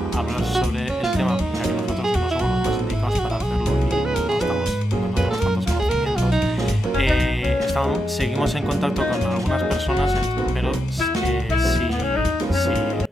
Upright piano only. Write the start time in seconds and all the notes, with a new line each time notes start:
Already playing: F3 G#3 B3 D#4 G4
0.39 F#3 G#3 A#3 D4 F4
1.64 F#3 A#3 C#4 D#4 F4
2.65 F#3 B3 C4 D#4 A4
3.67 F#3 B3 C#4 E4 G#4
3.91 F3 B3 C#4 D#4 G#4
4.41 F3 B3 C#4 D#4 G#4
4.91 F#3 A#3 C#4 F4 G#4
5.15 F#3 A#3 C#4 F4 G#4
6.58 F#3 A#3 C#4 F4 G#4
6.84 F#3 A#3 C#4 F4 A#4
7.84 G#3 B3 D#4 F4 G4
8.36 G#3 A#3 D4 F4 F#4
8.61 G#3 A#3 D4 F4 F#4
8.97 F#3 A#3 C#4 D#4 F4
9.60 F#3 A#3 C#4 D#4 G#4
10.37 D#3 A3 B3 C4 F#4
10.62 D#3 A3 B3 C4 F#4
11.63 E3 G#3 B3 C#4 F#4
12.40 D#3 G#3 B3 C#4 F4
12.65 D#3 G#3 B3 C#4 F4